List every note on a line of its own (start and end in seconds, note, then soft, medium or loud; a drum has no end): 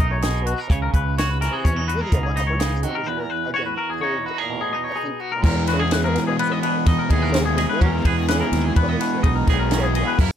0.00 0.53 B1 medium
0.00 0.23 F#2 medium
0.00 1.40 F#3 medium
0.00 0.73 D#4 medium
0.00 0.68 A#4 medium
0.00 0.11 D#5 medium
0.11 0.23 C#5 medium
0.22 0.70 B2 medium
0.22 0.46 G#4 medium
0.22 snare loud
0.22 closed hi-hat medium
0.46 0.58 F#4 medium
0.46 closed hi-hat medium
0.58 0.71 A#4 medium
0.70 0.88 C#2 loud
0.70 1.41 C#3 medium
0.70 0.82 C#5 medium
0.70 kick loud
0.70 closed hi-hat medium
0.82 0.94 A#4 medium
0.94 1.48 C#2 loud
0.94 1.18 B4 medium
0.94 kick medium
0.94 closed hi-hat medium
1.18 1.88 F#4 medium
1.18 1.30 C#5 medium
1.18 snare loud
1.18 closed hi-hat medium
1.30 1.41 B4 medium
1.41 3.78 E3 medium
1.41 1.53 A#4 medium
1.41 snare soft
1.41 closed hi-hat medium
1.53 1.65 G#4 medium
1.64 2.01 E2 medium
1.64 1.76 C#4 medium
1.64 1.87 C#5 medium
1.64 kick loud
1.64 closed hi-hat medium
1.76 2.35 D#4 medium
1.88 2.01 F#4 medium
1.88 2.00 B4 medium
1.88 closed hi-hat medium
2.00 3.07 G#4 soft
2.00 2.24 A#4 medium
2.12 2.84 C#2 loud
2.12 3.04 G#2 medium
2.12 kick loud
2.12 closed hi-hat medium
2.23 2.35 G#4 medium
2.36 3.10 D#4 medium
2.36 2.46 D#5 medium
2.36 snare soft
2.36 closed hi-hat medium
2.47 2.59 C#5 medium
2.59 2.83 C#3 medium
2.59 2.83 G#4 medium
2.59 snare loud
2.59 closed hi-hat medium
2.83 3.07 D#3 medium
2.83 2.95 F#4 medium
2.83 closed hi-hat medium
2.95 3.07 A#4 medium
3.07 4.97 E2 medium
3.07 3.19 B4 medium
3.19 3.30 A#4 medium
3.30 3.53 B4 medium
3.54 4.25 F#4 medium
3.54 3.65 C#5 medium
3.66 3.77 B4 medium
3.77 3.90 A#4 medium
3.90 4.02 G#4 medium
4.01 4.73 D#4 medium
4.01 4.25 C#5 medium
4.25 4.38 F#4 medium
4.25 4.37 B4 medium
4.37 5.45 G#4 medium
4.37 4.61 A#4 medium
4.50 5.44 B2 medium
4.61 4.73 G#4 medium
4.73 5.42 D#4 medium
4.73 4.84 D#5 medium
4.84 4.96 C#5 medium
4.96 5.20 G#4 medium
5.20 5.32 F#4 medium
5.32 5.43 A#4 medium
5.43 6.16 E2 loud
5.43 7.34 E2 medium
5.43 7.12 E3 medium
5.43 7.08 G#3 medium
5.43 7.10 B3 medium
5.43 7.09 E4 loud
5.43 5.67 A#4 medium
5.43 kick loud
5.43 crash loud
5.67 5.80 F#4 medium
5.67 5.79 B4 medium
5.67 snare soft
5.67 ride medium
5.79 5.92 G#4 medium
5.79 7.10 G#4 medium
5.91 6.04 B4 medium
5.91 snare loud
5.91 ride loud
6.04 6.27 A#4 medium
6.16 snare soft
6.16 ride medium
6.27 6.39 G#4 medium
6.39 7.84 B3 medium
6.39 6.52 B4 medium
6.39 ride loud
6.52 6.62 D#5 medium
6.63 7.82 B2 medium
6.63 6.87 B4 medium
6.63 ride medium
6.86 6.96 E2 loud
6.86 7.34 D#4 medium
6.86 6.98 D#5 medium
6.86 kick loud
6.86 snare soft
6.86 ride loud
6.99 7.10 A#4 medium
7.09 7.64 D#2 medium
7.09 7.81 E3 medium
7.09 7.80 G#3 medium
7.09 7.83 B3 medium
7.09 7.84 E4 medium
7.09 7.22 G#4 medium
7.09 7.57 G#4 medium
7.09 kick medium
7.09 ride medium
7.22 7.45 A#4 medium
7.34 snare loud
7.34 ride loud
7.45 7.58 G#4 medium
7.58 7.79 G#4 medium
7.58 7.69 D#5 medium
7.58 snare soft
7.58 ride medium
7.69 7.81 B4 medium
7.81 8.00 E2 loud
7.81 9.70 E2 medium
7.81 9.50 E3 medium
7.81 9.47 G#3 medium
7.81 9.48 B3 loud
7.81 7.93 C#4 medium
7.81 9.47 E4 loud
7.81 8.05 A#4 medium
7.81 kick loud
7.81 ride loud
8.05 8.41 E2 loud
8.05 9.48 G#4 medium
8.05 8.17 B4 medium
8.05 kick medium
8.05 ride medium
8.17 8.28 G#4 medium
8.28 10.31 E3 medium
8.28 8.40 B4 medium
8.28 snare loud
8.28 ride loud
8.40 8.65 A#4 medium
8.52 8.70 D#2 medium
8.52 snare soft
8.52 ride medium
8.65 8.76 G#4 medium
8.76 8.94 E2 medium
8.76 10.31 B3 medium
8.76 8.89 B4 medium
8.76 kick loud
8.76 ride loud
8.89 9.00 D#5 medium
9.00 10.19 B2 medium
9.00 9.23 B4 medium
9.00 snare soft
9.00 ride medium
9.23 9.42 B1 loud
9.23 9.71 D#4 medium
9.23 9.35 D#5 medium
9.23 kick loud
9.23 ride loud
9.35 9.47 A#4 medium
9.47 10.02 B1 medium
9.47 10.19 E3 medium
9.47 10.18 G#3 medium
9.47 10.20 B3 medium
9.47 10.21 E4 medium
9.47 9.59 G#4 medium
9.47 9.95 G#4 medium
9.47 kick medium
9.47 snare soft
9.47 ride medium
9.59 9.83 A#4 medium
9.71 10.19 E2 medium
9.71 9.83 C#4 medium
9.71 snare loud
9.71 ride loud
9.83 9.95 G#4 medium
9.95 10.17 G#4 medium
9.95 10.07 D#5 medium
9.95 ride medium
10.07 10.19 B4 medium
10.18 10.31 F#2 medium
10.18 10.31 F#2 loud
10.18 10.31 F#2 medium
10.18 10.31 C#3 medium
10.18 10.31 E3 medium
10.18 10.31 A#3 medium
10.18 10.31 E4 medium
10.18 10.31 E4 loud
10.18 10.31 A#4 medium
10.18 kick loud
10.18 crash loud